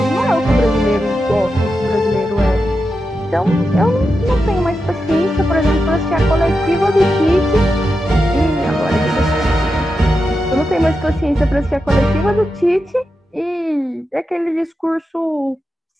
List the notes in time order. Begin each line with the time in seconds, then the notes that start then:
Already playing: C4 C5 D#5
0.18 G#1 G#2 C4 G#4
0.45 F1 F2 C3 A3 C4 D4 C5 D5 F5, taiko
0.73 F1 F2 A3 C5, taiko rim
1.00 C4 C5
1.27 F1 F2 A3 C5
1.55 F1 F2 A3 A4 C5 A5
1.83 F1 F2 A3 C5
2.09 F1 F2 A3 C5
2.36 G1 G2 D3 A#3 D4 G4 A4 A#4 D5 A5, taiko
2.53 G2
2.60 G2
2.64 G1 G2 D4 G4
2.75 G2
2.83 G2
2.90 G2 G4 G5
2.97 G2
3.05 G2
3.12 G2
3.19 G1 G2 D4 G4
3.28 G2
3.35 G2
3.42 G2 D4 D5
3.46 G1 G2 D4 G4, taiko high
3.57 G2
3.64 G2
3.72 G1 G2 D4 G4, taiko high
3.79 G2
3.87 G2
3.95 G2
4.00 G1 G2 D4 G4, taiko low
4.10 G2
4.17 G2
4.26 G1 G2 D3 G3 E4 G4 A#4 D5 E5, taiko
4.54 G1 G2 D4 G4 A#4
4.80 G1 G2 D4 G4 A#4 D5
5.08 G1 G2 G4 A#4 D5
5.36 G1 G2 D4 G4 A#4, taiko low
5.63 G1 G2 G4 A#4 D5, taiko
5.90 G1 G2 D4 G4 A#4
6.17 G1 G2 G4 A#4 D5 G5, taiko
6.45 G1 G2 D4 G4 A#4, taiko rim
6.72 G1 G2 G4 A#4
6.99 G1 G2 G4 A#4 D5
7.26 G1 G2 D4 G4 A#4 D5, taiko low
7.53 G1 G2 G4 A#4 D5, taiko
7.81 G1 G2 D4 G4 A#4
8.07 D#2 A#2 F#3 F4 A#4 F5 F#5, taiko
8.35 D#2 D#4 A#4
8.62 D#2 D#4 F#4 A#4 D#5
8.89 D#2 A#4 F#5
9.16 D#2 D#4 A#4, taiko low
9.43 D#2 A#4 F#5, taiko
9.71 D#2 D#4 A#4
9.97 D#2 F#4 A#4 F#5, taiko
10.26 D#2 D#4 A#4
10.53 D#2 F#4 A#4 D#5
10.79 D#2 A#4 F#5
11.07 D#2 D#4 A#4, taiko low
11.35 D#2 A#4 F#5, taiko
11.62 D#2 D#4 A#4
11.88 G1 G2 G3 A#4 D5 G5 A#5, taiko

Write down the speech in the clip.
E não é o que o brasileiro gosta, o que o brasileiro é. Então, eu não, não tenho mais paciência, por exemplo, para assistir a coletiva do Tite. E agora é dia das crianças, hein? Eu não tenho mais paciência para assistir a coletiva do Tite e aquele discurso